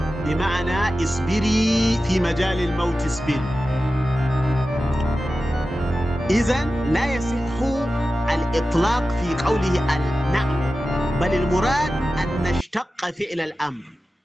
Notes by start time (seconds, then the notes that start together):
0.10 F1 F2 C5
0.23 F5
0.37 A5
0.49 F5
0.62 C4 C5
0.75 F5
0.88 F4
1.01 F5
1.13 C4 G5
1.27 F5
1.40 C4 F4
1.53 F5
1.65 A#1 A#2 D5
1.78 F5
1.91 A#5
2.04 F5
2.16 D4 D5
2.29 F5
2.41 F4
2.54 F5
2.66 D4 G5
2.78 F5
2.91 D4 F4
3.03 F5
3.15 C2 C3 D#5
3.28 D#4 A5
3.41 D#5
3.53 A5
3.66 C4 D#5
3.78 D#4 A5
3.91 D#4
4.03 D#5
4.15 C4 F5
4.29 D#4 D#5
4.41 C4 D#4
4.54 D#5
4.66 D1 D2 D5
4.78 F5
4.91 A#5
5.04 F5
5.16 D#1 D#2 C5
5.28 F#5
5.40 A#5
5.52 F#5
5.65 F1 F2 C5
5.78 F5
5.91 A5
6.04 F5
6.18 A#1 A#2 D5
6.30 F5
6.44 A#5
6.58 F5
6.70 A#3 D5
6.83 F5
6.96 F4
7.09 F5
7.22 A#3 G5
7.35 F5
7.48 A#3 F4
7.60 F5
7.73 A#1 A#2 D5
7.86 F5
7.91 D4
7.99 A#5
8.12 F5
8.24 D4 D5
8.38 F5
8.49 F4
8.58 D4
8.62 F5
8.74 F3 G5
8.86 F5
8.91 D4
9.00 F4
9.12 F5
9.24 C2 C3 D#5
9.36 D#4 F5
9.48 A5
9.61 F5
9.73 D#4 D#5
9.85 F5
9.98 F4
10.07 D#4 F5
10.22 C4 G5
10.35 D#4 F5
10.48 F4
10.60 F5
10.73 D1 D2 D5
10.86 F5
10.91 D4
10.98 A#5
11.11 F5
11.23 D4 D5
11.36 F5
11.48 F4
11.57 D4
11.62 F5
11.74 D#1 D#2 C5
11.87 G5
11.91 C4
12.00 A#5
12.12 G5
12.24 F1 F2 C5
12.37 F5
12.43 C4
12.51 A5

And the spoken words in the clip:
بمعنى اصبري في مجال الموت اصبري. إذا لا يصح الإطلاق في قوله نأمر بل المراد أن نشتق فعل الأمر.